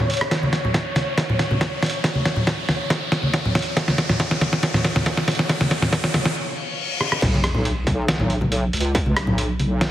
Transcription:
Already playing: C#5, riser
0.10 closed hi-hat, open hi-hat
0.17 closed hi-hat
0.21 cross-stick
0.31 kick, snare, closed hi-hat
0.43 high conga
0.53 snare, closed hi-hat
0.65 low conga
0.74 kick, snare, closed hi-hat
0.96 snare, closed hi-hat, high conga
1.18 kick, snare, closed hi-hat
1.29 low conga
1.39 snare, closed hi-hat
1.51 high conga, low conga
1.61 kick, snare, closed hi-hat
1.82 snare, closed hi-hat, open hi-hat
1.90 closed hi-hat
1.94 closed hi-hat
2.04 kick, snare, closed hi-hat
2.15 high conga
2.25 snare, closed hi-hat
2.36 low conga
2.47 kick, snare, closed hi-hat
2.69 snare, open hi-hat, high conga
2.90 kick, snare, closed hi-hat
3.12 snare, closed hi-hat
3.23 high conga
3.33 kick, snare, closed hi-hat
3.45 low conga
3.55 snare, closed hi-hat, open hi-hat
3.62 closed hi-hat
3.66 closed hi-hat
3.77 kick, snare, closed hi-hat
3.88 snare, high conga
3.98 snare, closed hi-hat
4.09 snare, low conga
4.20 kick, snare, closed hi-hat
4.31 snare
4.41 snare, closed hi-hat, high conga
4.53 snare
4.63 kick, snare, closed hi-hat
4.74 snare, low conga
4.84 snare, closed hi-hat
4.96 snare, high conga, low conga
5.06 kick, snare, closed hi-hat
5.17 snare
5.28 snare, closed hi-hat, open hi-hat
5.35 closed hi-hat
5.39 snare, closed hi-hat
5.49 kick, snare, closed hi-hat
5.61 snare, high conga
5.71 snare, closed hi-hat
5.82 snare, low conga
5.93 kick, snare, closed hi-hat
6.04 snare
6.14 snare, open hi-hat, high conga
6.26 snare
6.36 reverse cymbal
7.01 cross-stick
7.12 cross-stick
7.22 B1, kick, closed hi-hat, crash, sub drop
7.34 high conga
7.44 cross-stick, closed hi-hat
7.55 low conga
7.65 closed hi-hat
7.87 B1, kick, closed hi-hat, high conga
8.08 snare, closed hi-hat
8.20 low conga
8.30 closed hi-hat
8.41 high conga, low conga
8.52 closed hi-hat
8.73 C#2, closed hi-hat, open hi-hat
8.80 closed hi-hat
8.85 closed hi-hat
8.95 kick, closed hi-hat
9.06 high conga
9.16 B1, cross-stick, closed hi-hat
9.27 low conga
9.38 closed hi-hat
9.60 closed hi-hat, high conga
9.81 snare, closed hi-hat

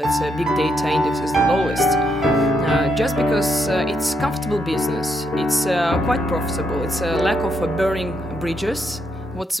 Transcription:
0.03 D2 A5
0.46 D3 D4 F#4 B5
0.91 D3 D4 F#4 A5
1.34 B1 G5
1.78 D3 D4 G4 F#5
2.22 A1 C#3 A3 G4 E5
2.68 D2 E5
3.16 D3 A3 F#4 D5
3.68 D3 A3 F#4
4.19 D2
4.73 D3 A3 F#4
5.32 D3 A3 F#4
5.91 D1 A1
7.12 F#4 A4 D5

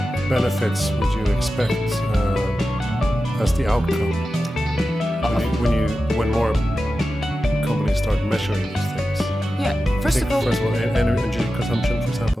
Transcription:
Already playing: D3 F#3 B3 A4 F#5
0.14 F#1 B3 C#5, snare, closed hi-hat
0.36 D3 D5, snare, closed hi-hat
0.47 G2
0.58 F#3 F#5, closed hi-hat
0.80 D2 G2 D5, closed hi-hat
1.02 A1 F#3 B4, kick, closed hi-hat
1.25 B1 B2 D5, kick, closed hi-hat
1.46 F#3 C#5, closed hi-hat
1.58 A1 A3
1.70 E4 A4, snare, closed hi-hat
1.80 A1
1.91 C#4 C#5, snare, closed hi-hat
2.13 F#2 E5, kick, snare, closed hi-hat
2.36 B1 C#4 B4, closed hi-hat
2.58 B1 D3 C#5, snare, closed hi-hat
2.80 A3 F#5, closed hi-hat
2.91 B2
3.01 C#3 D5, kick, closed hi-hat
3.12 B2
3.24 D3 B4, closed hi-hat
3.35 B2
3.45 E2 C#5, kick, closed hi-hat
3.67 G3 B4, kick, closed hi-hat
3.79 E2
3.89 D4 G4, snare, closed hi-hat
4.00 E2
4.11 A3 B4, closed hi-hat
4.25 B3
4.34 B2 E3 D5, closed hi-hat
4.56 D2 A3 A4, closed hi-hat
4.66 B3
4.78 E3 B4, snare, closed hi-hat
4.88 E3
5.00 G3 E5, snare, closed hi-hat
5.21 B1 E2 D5, snare
5.38 snare
5.43 C#2 G3 B4
5.52 snare
5.65 D2 D5, kick, closed hi-hat
5.87 F#3 C#5, closed hi-hat
5.99 C#2
6.10 E4 A4, snare, closed hi-hat
6.21 C#2
6.33 C#4 C#5, snare, closed hi-hat
6.54 A1 A2 E5, kick, snare, closed hi-hat
6.74 D2 C#4 B4, snare, closed hi-hat
6.98 D2 D3 C#5, snare, closed hi-hat
7.22 F#3 F#5, closed hi-hat
7.31 D3
7.43 D2 D5, kick, closed hi-hat
7.52 D3
7.66 F#3 B4, closed hi-hat
7.75 D3
7.88 G1 D5, kick, closed hi-hat
8.09 F#3 C#5, kick, closed hi-hat
8.18 G1
8.32 A4 B4, snare, closed hi-hat
8.43 G1
8.52 A3 D5, snare, closed hi-hat
8.64 B3
8.75 G2 D3 F#5, closed hi-hat
8.97 F#1 B3 C#5, closed hi-hat
9.19 D3 D5, snare, closed hi-hat
9.31 G2
9.42 F#3 F#5, closed hi-hat
9.64 D2 G2 D5, closed hi-hat
9.86 G1 F#3 B4, kick, closed hi-hat
10.08 B1 B2 D5, kick, closed hi-hat
10.30 F#3 C#5, closed hi-hat
10.40 A1 A3
10.51 E4 A4, snare, closed hi-hat
10.63 A1
10.74 C#4 C#5, closed hi-hat
10.95 F#2 E5, kick, closed hi-hat
11.17 B1 C#4 B4, closed hi-hat
11.39 B1 D3 C#5, snare, closed hi-hat
11.61 F#3 F#5, closed hi-hat
11.73 B2 A3
11.84 B2 D5, kick, closed hi-hat
11.94 B2
12.05 C#3 B4, closed hi-hat
12.16 A1
12.27 D2 D5, kick, closed hi-hat

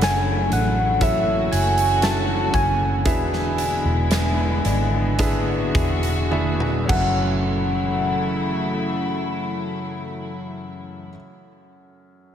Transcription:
Already playing: F#1 F#2 C#3 F#3 A3 C#4 E4 F#4 A4 C#5 E5
0.01 A3 G#5, snare, closed hi-hat
0.52 A1 C#4 F#5, closed hi-hat
1.01 E3 C#4 E4 F#4 A4 E5, kick, closed hi-hat
1.52 F#1 F#4 G#5, closed hi-hat
1.78 closed hi-hat
2.02 A3 C#4 E4 F#4 A4 E5 A5, snare, closed hi-hat
2.53 F#1 C#4 G#5, kick, closed hi-hat
3.05 E1 B2 D3 E3 G#3 B3 D4 E4 G#4 B4 E5, kick, closed hi-hat
3.33 snare
3.58 D4, closed hi-hat
3.85 E1
4.11 B3, snare, closed hi-hat
4.65 G#1 D4, closed hi-hat
5.19 B3 D4 E4 F#4 G#4 B4 E5, kick, closed hi-hat
5.75 E1 G#4, kick, closed hi-hat
6.03 closed hi-hat
6.31 B3 D4 E4 G#4 B4 E5, high tom
6.60 mid tom
6.84 F#2 C#4
6.88 F#1 F#2 C#3 F#3 A3 E4 F#4 A4 F#5, kick, crash
6.92 E3 A3 E5
6.98 C#4 F#4

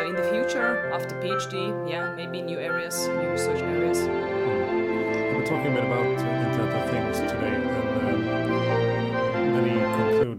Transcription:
Already playing: G2 G3 G4 C5 E5
0.14 F2 F3 C5
0.37 A3
0.59 F4 C5 D5 A5 F6
0.82 C3 C5
1.06 G3
1.29 E4 G4 C5 G5 E6
1.52 F3 F4
1.75 F4
1.99 A4 A5 F6
2.21 C3 C6
2.45 F5
2.68 A4 A5 F6
2.73 F3
2.78 A3
2.82 F4
2.87 C5
2.91 F1 F2 F3 C4 F4 C5 F5 A5
3.34 A4 A5
3.55 A3 F4 D5 F5 A5
3.99 A2 G4 G5
4.08 C4
4.17 C5
4.21 A1 A2 G3 C5 A5
4.44 F3
4.64 A3 F4 F5
4.85 E4 C5 E5
5.08 D5
5.29 C3 C5
5.36 C4
5.46 C5
5.50 C2 C3 G3 C4 E4 C5 G5
5.93 G4 G5
6.14 G3 E4 D5 E5 G5
6.56 E4 E5
6.60 E3
6.65 C4
6.69 G4
6.74 C5
6.78 E1 E2 G4 C5 E5 G5
6.98 A4
7.19 D4 A#4 D5
7.40 E3 C4 C5 E5 G5
7.88 A#2
7.92 C4
7.97 G4
8.01 E4 C5
8.06 A#1 A#2 G3 C4 C5 E5 G5
8.27 G3 C5 G5
8.47 G3 C5 G5 C6
8.68 G3 A#4 C5 G5 A#5
8.89 G3 C5 G5
9.11 G3 C5 G5 C6
9.16 A2
9.25 F4
9.33 A1 A2 C4 F4 C5 F5 A5
9.54 C4 C5 F5 A5
9.75 C4 C5 F5 A5 C6
9.97 C4 A4 C5 F5 A5
10.19 C4 C5 F5 A5

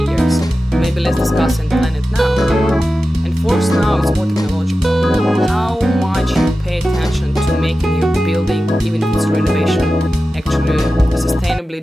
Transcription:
Already playing: C#2
0.06 E4, ride
0.17 E2 E3 B3 D#4, kick, hi-hat pedal, ride
0.29 snare
0.39 snare, ride
0.50 B1, kick, ride
0.72 E3 B3 D#4, ride
0.84 C#2, kick, hi-hat pedal, ride
1.05 F#3 B3 C4 D#4 G#4, ride
1.16 G#1, kick, ride
1.37 F#3 B3 C4, ride
1.49 A1, kick, hi-hat pedal, ride
1.70 F#3 B3 C4, ride
1.82 B1, kick, ride
2.04 ride
2.15 C2 B4, kick, hi-hat pedal, ride
2.36 F#3 A3 C#4 E4 G#4, snare, ride
2.48 C#2 F#3 A3 E4 G#4, kick, ride
2.53 A4
2.69 E4, ride
2.81 D#2, kick, hi-hat pedal, ride
3.03 ride
3.15 E2, kick, ride
3.36 ride
3.48 F#2 F#3 A3 E4 G#4, kick, hi-hat pedal, ride
3.70 E3 B3 C#4 D#4 G#4, snare, ride
3.82 C#2, kick, ride
4.03 ride
4.15 G#2, kick, hi-hat pedal, ride
4.36 snare, ride
4.48 F#2, kick, ride
4.70 ride
4.81 E2 B4, kick, hi-hat pedal, ride
5.02 F#3 B3 C4 D#4 G#4, ride
5.14 G#2, kick, ride
5.19 G#4
5.35 F#4, ride
5.47 E2, kick, hi-hat pedal, ride
5.68 E2, ride
5.80 F#2 F#3 B3 C4, kick, ride
6.01 ride
6.14 B1 F#3 B3 C4 D#4 G#4, kick, hi-hat pedal, ride
6.35 B1 E3 B3 D#4, snare, ride
6.47 G#1, kick, ride
6.68 ride
6.80 B1, kick, hi-hat pedal, ride
6.85 F#4
6.92 snare
7.02 snare, ride
7.14 C#2, kick, ride
7.35 G#4, snare, ride
7.47 D#2 E3 B3 C#4 D#4 G#4, kick, hi-hat pedal, ride
7.69 ride
7.80 E2 G#4, kick, ride
8.01 F#4, ride
8.14 F#2 G#4, kick, hi-hat pedal, ride
8.34 ride
8.47 G#2 F#4, kick, ride
8.68 E3 B3 C#4 D#4 G#4, ride
8.80 A2, kick, hi-hat pedal, ride
9.01 G#4, ride
9.13 G#2 E3 B3 C#4 D#4 G#4, kick, ride
9.34 ride
9.46 F#2 G#4, kick, hi-hat pedal, ride
9.67 F#4, ride
9.79 E2 G#4, kick, ride
10.01 ride
10.13 D#2, kick, hi-hat pedal, ride
10.34 D#2, ride
10.45 C#2 E3 B3 C#4 D#4 G#4, kick, ride
10.67 ride
10.78 A#1, kick, snare, hi-hat pedal, ride
10.99 kick, ride
11.11 B1, kick, ride
11.32 ride
11.44 G#1, kick, hi-hat pedal, ride
11.49 F#5

